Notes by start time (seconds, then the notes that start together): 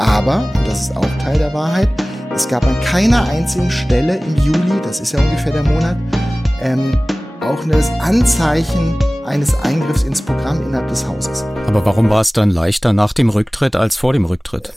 0.07 C2 C3 G3 A#3 C4 D#4 G4 A#4 F5, kick, closed hi-hat
0.39 D#5
0.55 C2 C4 D#4 G4 A#4 F5, kick
0.71 closed hi-hat
1.03 C2 G5, snare, clap
1.19 G5
1.35 F5, kick, closed hi-hat
1.67 D#5
1.83 kick
1.98 snare, clap, closed hi-hat
2.30 C4 D#4 G4 A#4
2.62 C2 C4 D#4 G4 A#4 D#5, kick, closed hi-hat
3.10 C2 C4 D#4 G4 A#4 G5, kick
3.26 closed hi-hat
3.58 C2 G5
3.90 F5, kick, closed hi-hat
4.22 snare
4.38 D#5, kick
4.54 snare, clap, closed hi-hat
4.70 C4 D#4 G4 A#4
5.17 A#1 F3 A#3 C#4 F4 A#4 F5, kick, closed hi-hat
5.50 D#5
5.65 A#1 A#3 C#4 F4 A#4 F5, kick
5.81 closed hi-hat
6.13 A#1 G5, snare, clap
6.30 G5
6.45 F5, kick, closed hi-hat
6.77 D#5
6.93 kick
7.09 snare, clap, closed hi-hat
7.41 A#3 C#4 F4 A#4
7.73 A#1 G#3 A#3 C#4 F4 A#4 F5, kick, closed hi-hat
8.21 A#1 A#3 C#4 F4 A#4 F5, kick
8.37 closed hi-hat
8.69 A#1 C#5
9.01 C#5, kick, closed hi-hat
9.32 snare
9.49 C5, kick
9.64 snare, clap, closed hi-hat
9.80 A#3 C#4 F4 A#4
9.96 kick
10.12 snare
10.28 C2 C3 G3 A#3 C4 D#4 G4 A#4
10.76 C4 D#4 G4 A#4
11.24 C4 D#4 G4 A#4
11.55 C4 D#4 G4 A#4
12.04 C4 D#4 G4 A#4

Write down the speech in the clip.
Aber, und das ist auch Teil der Wahrheit, es gab an keiner einzigen Stelle im Juli, das ist ja ungefähr der Monat, ähm, auch nur das Anzeichen eines Eingriffs ins Programm innerhalb des Hauses. Aber warum war es dann leichter nach dem Rücktritt als vor dem Rücktritt?